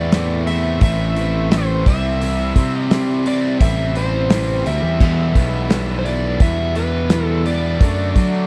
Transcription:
Already playing: E2 A2 E3 A3 C4 E4 D5
0.12 A2 E3 A3 C4 E4, snare, open hi-hat
0.46 A2 E3 A3 C4 E4 E5, open hi-hat
0.81 A1 A2 E3 A3 C4 E4 E5, kick, open hi-hat
1.16 A2 E3 A3 C4 E4, open hi-hat
1.51 A2 E3 A3 C4 E4 C5, snare, open hi-hat
1.86 C2 C3 E3 G3 C4 E4 E5, kick, open hi-hat
2.20 C3 E3 G3 C4 E4, open hi-hat
2.55 C3 E3 G3 C4 E4, kick, open hi-hat
2.60 G3
2.83 D5
2.90 C3 E3 G3 C4 E4, snare, open hi-hat
3.25 C3 E3 G3 C4 E4 D5, open hi-hat
3.60 A1 C3 E3 G3 C4 E4 E5, kick, open hi-hat
3.95 C3 E3 G3 C4 E4 C5, open hi-hat
4.30 C3 E3 G3 C4 E4, snare, open hi-hat
4.65 D2 C3 E3 G3 C4 E4 E5, open hi-hat
4.83 E2
5.00 E2 B2 E3 G3 B3 E4, kick, crash
5.35 B1 E2 B2 E3 G3 B3 E4, kick, open hi-hat
5.40 E3 G3
5.70 E2 B2 E3 G3 B3 E4, snare, open hi-hat
5.99 C5
6.04 E2 B2 E3 G3 B3 E4 D5, open hi-hat
6.10 E3
6.39 E2 B2 E3 G3 B3 E4 E5, kick, open hi-hat
6.75 E2 B2 E3 G3 B3 E4 B4, open hi-hat
7.10 E2 B2 E3 G3 B3 E4, snare, open hi-hat
7.25 A4
7.44 E2 B2 E3 G3 B3 E4 D5, open hi-hat
7.49 E3 G3
7.80 F#2 D3 F#3 A3 D4 F#4, kick, open hi-hat
8.15 D3 F#3 A3 D4 F#4, kick, open hi-hat

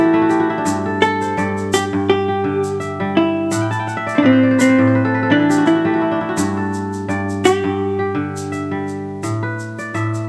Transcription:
Already playing: A2 E3 E4 G4 A4 B4 C5 D5
0.04 F#4
0.13 A3 E4
0.22 F#4
0.29 G4, shaker
0.40 F#4
0.50 E4
0.58 D4
0.65 G2, shaker
0.86 A4
1.02 A4, shaker
1.22 C5, shaker
1.37 G2 D5, shaker
1.58 shaker
1.73 G4, shaker
1.93 G2
2.10 G4
2.28 G4
2.44 D3
2.64 shaker
2.80 E5, shaker
3.00 G3
3.17 E4
3.51 A2 F#5, shaker
3.61 G5
3.71 A5, shaker
3.79 G5
3.87 F#5, shaker
3.97 E5
4.06 D5, shaker
4.15 D4 C5
4.23 A2 C4 B4
4.32 C5
4.43 D5
4.51 C5
4.59 C4 B4, shaker
4.69 C5
4.79 A2 D5
4.87 C5
4.95 B4
5.05 A4
5.14 B4
5.23 A4
5.30 E3 D4 B4
5.40 A4
5.49 G4, shaker
5.58 F#4
5.66 E4, shaker
5.75 F#4
5.85 A3 G4
5.94 F#4
6.01 E4
6.11 D4
6.21 E4
6.29 F#4
6.37 G2, shaker
6.57 A4
6.74 shaker
6.93 shaker
7.08 G2 D5, shaker
7.29 shaker
7.44 G4, shaker
7.64 G2
7.99 G4
8.15 D3
8.37 shaker
8.52 E5, shaker
8.71 G3
8.88 shaker
9.23 A2, shaker
9.43 B4
9.59 shaker
9.79 D5, shaker
9.94 A2 E5, shaker
10.14 shaker

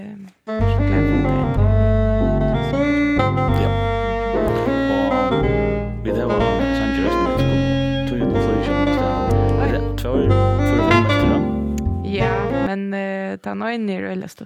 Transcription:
0.48 A3
0.59 G1 A#3
0.79 D4
0.92 D#3 G#3 C#4 F#4 A#4
1.12 D3 G3 C4 F4 A4
1.25 C4
1.42 F1 A#3
1.55 G1 A3
2.20 D3 G3 C4 F4 A4
2.40 A3
2.52 A#1 A#3
2.73 D4
3.16 G#1 D3 G3 C4 F4 A4
3.37 C4
3.47 G1 A#3
4.33 F3 A3 A#3 D#4 G#4 C5
4.46 A#1 A#3
4.67 C#4
5.10 C4
5.29 D#3 G#3 A#3 C#4 G4 A#4
5.41 A#1 G#3
6.07 F3 A#3 D#4 G#4 C5
6.28 G#3
6.38 A#1 A#3
6.60 C#4
7.03 F3 A#3 D#4 G#4 C5
7.07 F4
7.26 C4
7.35 F1 C#4
8.20 G3 C4 F4 A#4 D5
8.31 G1 D3 A#3
8.66 F3 D4
8.86 F3 D4
8.98 F3 C4
9.15 D2 G3 C4 F4 A#4 D5
9.28 G1 D3 A#3
10.13 G3 C4 F4 A#4 D5
10.24 G1 F3
10.30 C4
10.59 F3 D4
10.77 G3 E4
10.88 G#1 A3 F4
11.09 F3 D4
11.21 D2 G3 C4 F4 A#4 D5
11.85 F2
12.18 A#1 C#3 A#3
12.50 F3 C#4

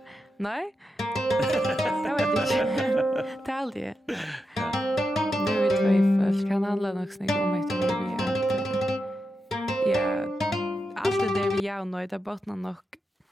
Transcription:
Already playing: C4
0.99 A#3
1.15 C4
1.30 A#3
1.42 C4
1.50 D4 D#4
1.65 C4
1.79 D#4
2.19 D4
2.36 C4
2.50 A#3
2.78 C4
4.57 A#3
4.73 C4
4.97 D4
5.16 D#4
5.32 D4
5.47 C4
5.70 G3
7.28 D4
7.70 C4
7.82 C4
7.89 A#3
8.19 C4
8.27 C4
8.35 C4
8.43 C4
8.50 C4
8.58 C4
8.65 C4
8.73 C4
8.81 C4
8.88 C4
9.51 A#3
9.68 C4
9.94 D4
10.40 D#4
10.52 F4
11.05 G4
11.11 G4
11.19 G4
11.28 G4
11.35 G4
11.43 G4
11.50 G4

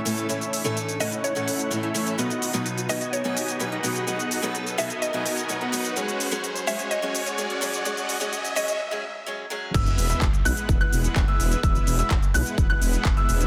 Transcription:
Already playing: A3 C#4 E4 C#5 E5, riser
0.05 A2 E3 A3 C#4 A4, open hi-hat, shaker
0.18 closed hi-hat, shaker
0.29 A2 E3 A3 C#4 E4 A4 C#5 E5, closed hi-hat, shaker
0.41 closed hi-hat, shaker
0.53 open hi-hat, shaker
0.64 A2 E3 A3 C#4 E4 A4 C#5 E5, closed hi-hat, shaker
0.77 closed hi-hat, shaker
0.89 closed hi-hat, shaker
1.00 A2 E3 A3 C#4 E4 A4 C#5 D#5 F#5, open hi-hat, shaker
1.12 closed hi-hat, shaker
1.24 C#5, closed hi-hat, shaker
1.35 A2 E3 A3 C#4 E4 A4 C#5 F#5, closed hi-hat, shaker
1.48 open hi-hat, shaker
1.59 closed hi-hat, shaker
1.71 A2 E3 A3 C#4 A4, closed hi-hat, shaker
1.83 A3 C#4 E4 C#5 E5, closed hi-hat
1.94 E3 A3 C#4 A4, open hi-hat, shaker
2.07 closed hi-hat, shaker
2.18 B2 F#3 B3 D#4 F#4 B4 D#5 F#5, closed hi-hat, shaker
2.30 closed hi-hat, shaker
2.42 open hi-hat, shaker
2.53 B2 F#3 B3 D#4 F#4 B4 D#5 F#5, closed hi-hat, shaker
2.66 closed hi-hat, shaker
2.78 closed hi-hat, shaker
2.89 B2 F#3 B3 D#4 F#4 B4 D#5 G#5, open hi-hat, shaker
3.01 closed hi-hat, shaker
3.13 C#5, closed hi-hat, shaker
3.24 B2 F#3 B3 D#4 F#4 B4 D#5 G#5, closed hi-hat
3.37 open hi-hat, shaker
3.48 closed hi-hat, shaker
3.60 B2 F#3 B3 D#4 B4, closed hi-hat, shaker
3.72 B3 D#4 F#4 D#5 F#5, closed hi-hat
3.83 B2 F#3 B3 D#4 B4, open hi-hat, shaker
3.96 closed hi-hat, shaker
4.07 B2 F#3 B3 D#4 F#4 B4 D#5 F#5, closed hi-hat, shaker
4.19 closed hi-hat, shaker
4.31 open hi-hat, shaker
4.42 B2 F#3 B3 D#4 F#4 B4 D#5 F#5, closed hi-hat, shaker
4.55 closed hi-hat, shaker
4.67 closed hi-hat, shaker
4.78 B2 F#3 B3 D#4 F#4 B4 D#5 E5 G#5, open hi-hat, shaker
4.90 closed hi-hat, shaker
5.02 D#5, closed hi-hat, shaker
5.13 B2 F#3 B3 D#4 F#4 B4 D#5 G#5, closed hi-hat
5.26 open hi-hat, shaker
5.37 closed hi-hat, shaker
5.48 B2 F#3 B3 D#4 B4, closed hi-hat, shaker
5.61 B3 D#4 F#4 D#5 F#5, closed hi-hat
5.72 F#3 B3 D#4 B4, open hi-hat, shaker
5.85 closed hi-hat, shaker
5.96 F#3 G#3 C#4 F#4 G#4 C#5 F#5, closed hi-hat, shaker
6.08 closed hi-hat, shaker
6.20 open hi-hat, shaker
6.31 F#3 G#3 C#4 F#4 G#4 C#5 F#5, closed hi-hat, shaker
6.44 closed hi-hat, shaker
6.56 closed hi-hat, shaker
6.67 F#3 G#3 C#4 F#4 G#4 C#5 E5 G#5, open hi-hat, shaker
6.79 closed hi-hat, shaker
6.91 D#5, closed hi-hat, shaker
7.02 F#3 G#3 C#4 F#4 G#4 C#5 G#5, closed hi-hat
7.15 open hi-hat, shaker
7.26 closed hi-hat, shaker
7.38 F#3 G#3 C#4 G#4, closed hi-hat, shaker
7.50 G#3 C#4 F#4 C#5 F#5, closed hi-hat
7.61 F#3 G#3 C#4 G#4, open hi-hat, shaker
7.74 closed hi-hat, shaker
7.85 F#3 G#3 C#4 F#4 G#4 C#5 F#5, closed hi-hat, shaker
7.97 closed hi-hat, shaker
8.09 open hi-hat, shaker
8.20 F#3 G#3 C#4 F#4 G#4 C#5 F#5, closed hi-hat, shaker
8.33 closed hi-hat, shaker
8.45 closed hi-hat, shaker
8.56 F#3 G#3 C#4 F#4 G#4 C#5 D#5 G#5, open hi-hat, shaker
8.68 closed hi-hat, shaker
8.91 F#3 G#3 C#4 G#4
9.26 F#3 G#3 C#4 G#4
9.50 F#3 G#3 C#4 G#4
9.74 E1 G#3 B3 E4 B4 E5 E6, kick, closed hi-hat, crash, sub drop, shaker
9.86 closed hi-hat, shaker
9.98 E1, open hi-hat, shaker
10.10 G#3 B3 E4 B4 E5 E6, closed hi-hat, shaker
10.22 E1, kick, clap, closed hi-hat, shaker
10.33 closed hi-hat, shaker
10.45 B1 G#3 B3 E4 B4 F#5 F#6, open hi-hat, shaker
10.57 closed hi-hat, shaker
10.69 E1, kick, closed hi-hat, shaker
10.81 G#3 B3 E4 B4 F#5 F#6, closed hi-hat
10.93 E1, open hi-hat, shaker
11.04 closed hi-hat, shaker
11.16 E1, kick, clap, closed hi-hat, shaker
11.28 G#3 B3 E4 B4 E5 E6, closed hi-hat
11.40 E1, open hi-hat, shaker
11.52 closed hi-hat, shaker
11.63 E1 G#3 B3 E4 B4 E5 E6, kick, closed hi-hat, shaker
11.75 closed hi-hat, shaker
11.87 E1, open hi-hat, shaker
11.99 G#3 B3 E4 B4 E5 E6, closed hi-hat, shaker
12.11 E1, kick, clap, closed hi-hat, shaker
12.22 closed hi-hat, shaker
12.34 B1 G#3 B3 E4 B4 F#5 F#6, open hi-hat, shaker
12.46 closed hi-hat, shaker
12.58 E1, kick, closed hi-hat, shaker
12.70 G#3 B3 E4 B4 F#5 F#6, closed hi-hat
12.81 E1, open hi-hat, shaker
12.93 closed hi-hat, shaker
13.05 E1, kick, clap, closed hi-hat, shaker
13.17 G#3 B3 E4 B4 E5 E6, closed hi-hat
13.29 E1, open hi-hat, shaker
13.41 closed hi-hat, shaker

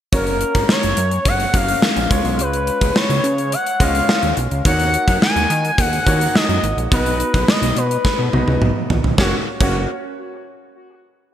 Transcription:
0.12 F#1 A#3 C#4 F#4 A#4 C#5, kick, closed hi-hat
0.27 closed hi-hat
0.41 closed hi-hat
0.55 G#1, kick, closed hi-hat
0.69 C#5, snare
0.83 F#1, closed hi-hat
0.97 F#2, closed hi-hat
1.11 closed hi-hat
1.25 F#1 F#5, kick, closed hi-hat
1.40 closed hi-hat
1.54 F#1 A#3 C#4 F#4 A#4 F5, kick, closed hi-hat
1.68 closed hi-hat
1.82 snare
1.96 A#1, closed hi-hat
2.10 C#2 G#3 C#4 F4 C#5, kick, closed hi-hat
2.25 B1, closed hi-hat
2.39 C#2 B4, closed hi-hat
2.53 closed hi-hat
2.67 closed hi-hat
2.81 C#2, kick, closed hi-hat
2.96 C#5, snare
3.10 C#2, closed hi-hat
3.24 C#3, closed hi-hat
3.38 closed hi-hat
3.52 F#5, closed hi-hat
3.67 closed hi-hat
3.80 C#2 G#3 C#4 F4 D#5 F5, kick, closed hi-hat
3.95 closed hi-hat
4.09 snare
4.23 D#2, closed hi-hat
4.37 B1, closed hi-hat
4.51 C#2, closed hi-hat
4.65 D#2 A#3 D#4 F#4 C#5 F#5, kick, closed hi-hat
4.79 closed hi-hat
4.94 closed hi-hat
5.08 F#2, kick, closed hi-hat
5.22 G#5, snare
5.36 D#2, closed hi-hat
5.50 D#3, closed hi-hat
5.65 closed hi-hat
5.78 D#2 F#5, kick, closed hi-hat
5.93 closed hi-hat
6.06 D#2 A#3 D#4 F#4 C#5, kick, closed hi-hat
6.21 closed hi-hat
6.35 D#5, snare
6.49 F#2, closed hi-hat
6.63 G#1, closed hi-hat
6.77 A#1, closed hi-hat
6.91 B1 B3 D#4 F#4 B4 D#5, kick, closed hi-hat
7.06 closed hi-hat
7.20 closed hi-hat
7.34 B1, kick, closed hi-hat
7.48 D#5, snare
7.62 B1, closed hi-hat
7.76 B2 B4, closed hi-hat
7.91 closed hi-hat
8.05 kick, snare
8.19 B2
8.33 B1 B3 D#4 F#4 D#5, high tom
8.47 C#2, high tom
8.61 B1, mid tom
8.90 A#1, floor tom
9.04 B1, floor tom
9.18 F#1 A#3 C#4 F#4 C#5, kick, snare
9.60 F#1 A#3 C#4 F#4 C#5, kick, crash

